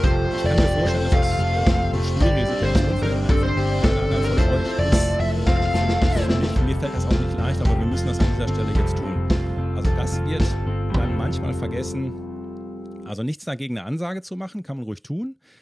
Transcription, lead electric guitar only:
X:1
M:4/4
L:1/16
Q:1/4=110
K:F
V:1 name="Lead electric guitar"
c3 d3 c2 f6 z2 | d3 c3 B2 A c3 A3 B | c3 d3 e2 f6 z2 | z16 |
z16 | z16 |]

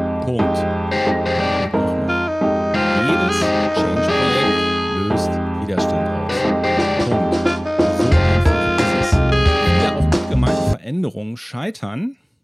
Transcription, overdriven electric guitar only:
X:1
M:4/4
L:1/16
Q:"Swing 16ths" 1/4=89
K:Fm
V:1 name="Overdriven electric guitar"
z4 z [A,EGc] z [A,EGc] [A,EG=d] z6 z | [A,EGc] z3 [A,EGc] z3 [A,EG=d] [A,EGc] z6 | z4 z [A,EGc] z [A,EGc] [A,EG=d] z6 z | [A,EGc] z3 [A,EGc] z3 [A,EG=d] [A,EGc] z6 |]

